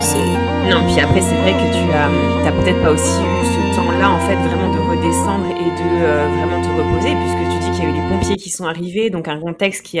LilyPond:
<<
  \new Staff \with { instrumentName = "Violin" } { \time 4/4 \key f \major \tempo 4 = 85 a''8 g''8 f''4 e''4 d''4 | c''4 a''4 g''4 bes''4 | f''1 | }
  \new Staff \with { instrumentName = "Violin" } { \time 4/4 \key f \major bes'1 | bes'2.~ bes'8 r8 | a'1 | }
  \new Staff \with { instrumentName = "Viola" } { \time 4/4 \key f \major d16 f16 bes16 d'16 bes16 f16 d16 f16 bes16 d'16 bes16 f16 d16 f16 bes16 d'16 | g16 bes16 c'16 e'16 c'16 bes16 g16 bes16 c'16 e'16 c'16 bes16 g16 bes16 c'16 e'16 | f'1 | }
  \new Staff \with { instrumentName = "Cello" } { \clef bass \time 4/4 \key f \major f,1~ | f,2.~ f,8 r8 | f,1 | }
>>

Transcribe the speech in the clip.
C'est non, puis après, c'est vrai que tu as, hum, t'as peut-être pas aussi eu ce temps-là, en fait, vraiment de redescendre et de euh, vraiment te reposer, puisque tu dis qu'il y a eu les pompiers qui sont arrivés, donc un contexte qui est